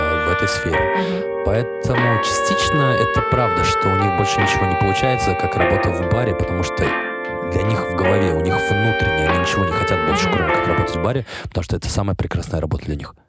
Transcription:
Already playing: upright bass G1, tonewheel organ F3 A#3 D4 A5, harmonica D4
0.32 kick, closed hi-hat
0.71 upright bass A1, tonewheel organ G3 A#3 C#4, clean electric guitar A3 C#4 G4 A#4, upright piano A#3 G4, kick, closed hi-hat
0.75 upright piano C#5
1.14 closed hi-hat
1.55 closed hi-hat
1.94 upright bass A#1, clean electric guitar A3 C#4 G4 A#4, snare, closed hi-hat
2.01 harmonica C#5
2.36 closed hi-hat
2.76 kick, closed hi-hat
3.17 upright bass A1, harmonica A4, kick, closed hi-hat
3.58 closed hi-hat
3.99 harmonica G4, closed hi-hat
4.38 upright bass C#2, clean electric guitar A3 C#4 G4 A#4, harmonica G4, snare, closed hi-hat
4.80 closed hi-hat
5.20 kick, closed hi-hat
5.58 upright bass D2, clean electric guitar D3 A3 C4 F4, tonewheel organ F3 C#4 A#4 D#5, upright piano E4 F4, kick, closed hi-hat
5.62 upright piano C5
6.00 tonewheel organ F3 C4 D4 A4, closed hi-hat
6.43 closed hi-hat
6.83 upright bass F2, clean electric guitar D3 A3 C4 F4, snare, closed hi-hat
7.25 closed hi-hat
7.64 kick, snare, closed hi-hat
8.03 clean electric guitar A2 G3 A#3 C#4, upright bass A2, tonewheel organ G3 A#3 C#4, upright piano A#3 C#4 G4, kick, closed hi-hat
8.46 closed hi-hat
8.50 harmonica G5
8.87 closed hi-hat
9.25 upright bass E2, clean electric guitar A2 G3 A#3 C#4, snare, closed hi-hat
9.31 harmonica C#5
9.67 harmonica A4, closed hi-hat
10.07 kick, snare, closed hi-hat
10.12 harmonica A4
10.47 upright bass D2, clean electric guitar D3 C4 F4 A4, tonewheel organ F3 C4 D4 A4, upright piano E4 F4 C5, harmonica A4, kick, crash

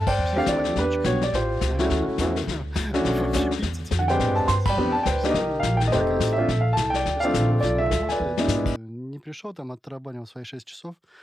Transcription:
Already playing: upright bass G2
0.07 grand piano C5 D5 G5, kick, crash
0.18 upright bass E2, brush sweep
0.36 grand piano A3 C4 D4 G4 F5
0.46 upright bass D2, grand piano G4 A4 D5, kick, snare, hi-hat pedal
0.64 snare
0.76 upright bass E2, grand piano D4 G4 B4, brush sweep, kick, snare
1.04 upright bass B1, grand piano G3 B3 D4 F#4 C#5, kick, snare, hi-hat pedal
1.21 grand piano D5, snare
1.33 upright bass A1, grand piano F4 G4 C5, brush sweep, kick, snare
1.61 upright bass C#2, kick, snare, hi-hat pedal
1.79 grand piano A3 C#4 E4 F#4, snare
1.90 upright bass D2, brush sweep, kick, snare
2.08 muted upright bass stroke
2.18 upright bass E2, grand piano A3 C#4 E4 F#4, kick, snare, hi-hat pedal
2.36 snare
2.47 upright bass D2, brush sweep, kick, snare
2.76 upright bass C#2, kick, snare, hi-hat pedal
2.94 grand piano A3 C#4 D4 F#4, snare
3.05 upright bass B1, brush sweep, kick, snare
3.33 upright bass D2, grand piano A3 C#4 D4 F#4, kick, snare, hi-hat pedal
3.51 snare
3.62 upright bass E2, brush sweep, kick, snare
3.91 upright bass F2, kick, snare, hi-hat pedal
3.99 grand piano F#5
4.08 grand piano G#3 C4 D4 G4 B4 C5 G5, snare
4.19 upright bass A2, brush sweep, kick, snare
4.29 upright bass G2
4.35 upright bass E2, grand piano A5
4.48 upright bass G2, grand piano C6, kick, snare, hi-hat pedal
4.65 grand piano G5 B5, kick, crash
4.70 grand piano D5
4.77 upright bass E2, grand piano B3 C4 D4 G4, brush sweep
4.92 grand piano A5
5.03 upright bass D2, grand piano B4 C5 G5, kick, snare, hi-hat pedal
5.23 grand piano A#3 D4 D#4 G4, snare
5.31 upright bass C2, grand piano D#5, brush sweep, kick, snare
5.35 grand piano G4 A#4
5.60 upright bass A#1, grand piano F5, kick, snare, hi-hat pedal
5.77 grand piano G5, snare
5.88 upright bass F1, grand piano D#5, kick
5.92 grand piano A3 C4 D#4 G4 A4 C5, brush sweep, snare
6.20 upright bass A1, kick, snare, hi-hat pedal
6.33 grand piano E5
6.38 grand piano A3 C4 D4 F4 A4
6.48 upright bass A#1, brush sweep, kick, snare
6.61 grand piano F5
6.73 grand piano A5
6.77 upright bass C2, kick, snare, hi-hat pedal
6.90 grand piano G5, snare
6.95 grand piano D5
7.06 upright bass D2, brush sweep, kick, snare
7.20 grand piano A3 C4 F5
7.24 grand piano D4 F4 A4 D5
7.34 upright bass A#1, kick, snare, hi-hat pedal
7.61 upright bass B1, grand piano F4 A4 D5, brush sweep, kick, snare
7.78 grand piano A4 E5
7.91 upright bass D2, kick, snare, hi-hat pedal
8.09 grand piano B4 D5 G#5, snare
8.20 upright bass E2
8.38 grand piano G#3 B3 D4 E4, snare
8.48 upright bass G#2, snare, hi-hat pedal
8.66 kick, crash

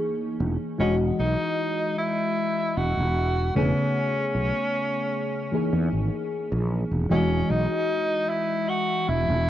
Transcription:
Already playing: fm electric piano E3 A#3 D#4 G#4
0.40 fretless electric bass E1
0.78 fretless electric bass E1, fm electric piano E3 G#3 F#4 D#5, tenor saxophone C#4
1.19 fretless electric bass B1, tenor saxophone D#4
1.98 tenor saxophone E4
2.77 fretless electric bass E1, tenor saxophone F#4
2.97 fretless electric bass E1
3.55 fretless electric bass E1, fm electric piano C#3 A3 B3 G#4, tenor saxophone C#4
4.35 fretless electric bass B1
5.52 fm electric piano E3 A#3 D#4 G#4
5.73 fretless electric bass E2
5.93 fretless electric bass G#1
6.52 fretless electric bass A#1
6.92 fretless electric bass E1
7.10 fretless electric bass E1, fm electric piano E3 G#3 F#4 D#5, tenor saxophone C#4
7.50 fretless electric bass B1, tenor saxophone D#4
8.29 tenor saxophone E4
8.69 tenor saxophone F#4
9.08 fretless electric bass E1, tenor saxophone E4
9.28 fretless electric bass E1

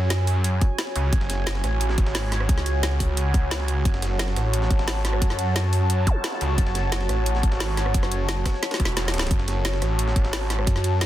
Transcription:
Already playing: detuned saw bass F#2, analog synth pad F#4 C#5 G#5
0.10 snare, closed hi-hat
0.27 closed hi-hat, open hi-hat
0.44 closed hi-hat
0.61 kick, closed hi-hat
0.78 snare, closed hi-hat
0.87 snare
0.96 detuned saw bass C#2, closed hi-hat
1.13 kick, closed hi-hat
1.21 snare
1.30 snare, closed hi-hat
1.47 snare, closed hi-hat
1.55 snare
1.64 detuned saw bass A1, cross-stick, snare, closed hi-hat
1.81 closed hi-hat
1.89 snare
1.98 detuned saw bass G#1, kick, closed hi-hat
2.06 snare
2.15 snare, closed hi-hat, open hi-hat
2.23 snare
2.32 snare, closed hi-hat
2.40 cross-stick
2.49 detuned saw bass C#2, kick, closed hi-hat
2.58 snare
2.66 detuned saw bass C#2, closed hi-hat
2.83 snare, closed hi-hat
3.00 kick, closed hi-hat, open hi-hat
3.17 closed hi-hat
3.34 kick, closed hi-hat
3.51 snare, closed hi-hat
3.60 snare
3.68 closed hi-hat
3.85 detuned saw bass F#1, analog synth pad A5, kick, closed hi-hat
3.94 snare
4.02 snare, closed hi-hat
4.19 snare, closed hi-hat
4.28 snare
4.36 detuned saw bass A1, cross-stick, snare, closed hi-hat
4.53 closed hi-hat
4.62 snare
4.71 kick, closed hi-hat
4.79 snare
4.88 snare, closed hi-hat, open hi-hat
4.96 snare
5.05 snare, closed hi-hat
5.13 cross-stick
5.22 detuned saw bass F#2, kick, closed hi-hat
5.30 snare
5.39 closed hi-hat
5.56 snare, closed hi-hat
5.73 closed hi-hat, open hi-hat
5.90 closed hi-hat
6.07 kick, closed hi-hat, zap
6.24 snare, closed hi-hat
6.32 snare
6.41 detuned saw bass C#2, closed hi-hat
6.58 detuned saw bass F#1, kick, closed hi-hat
6.67 snare
6.75 snare, closed hi-hat
6.92 snare, closed hi-hat
7.01 snare
7.09 detuned saw bass A1, cross-stick, snare, closed hi-hat
7.26 closed hi-hat
7.35 snare
7.43 detuned saw bass G#1, kick, closed hi-hat
7.52 snare
7.60 snare, closed hi-hat, open hi-hat
7.69 snare
7.77 snare, closed hi-hat
7.86 cross-stick
7.94 detuned saw bass F#1, kick, closed hi-hat
8.03 cross-stick, snare
8.11 closed hi-hat
8.29 snare, closed hi-hat
8.46 kick, cross-stick, snare, closed hi-hat, open hi-hat
8.54 snare
8.63 snare, closed hi-hat
8.71 snare, closed hi-hat
8.74 snare
8.80 detuned saw bass E1, kick, snare, closed hi-hat
8.85 snare, closed hi-hat
8.97 snare, closed hi-hat
9.05 snare
9.08 snare
9.14 snare, closed hi-hat
9.18 snare, closed hi-hat
9.22 snare, closed hi-hat
9.27 snare, closed hi-hat
9.31 detuned saw bass F#1, analog synth pad A5, kick, closed hi-hat
9.39 snare
9.48 snare, closed hi-hat
9.65 snare, closed hi-hat
9.73 snare
9.82 detuned saw bass A1, cross-stick, snare, closed hi-hat
9.99 closed hi-hat
10.08 snare
10.16 kick, closed hi-hat
10.25 snare
10.33 snare, closed hi-hat, open hi-hat
10.42 snare
10.50 snare, closed hi-hat
10.59 cross-stick
10.67 detuned saw bass F#2, kick, closed hi-hat
10.76 snare
10.84 closed hi-hat
11.01 snare, closed hi-hat

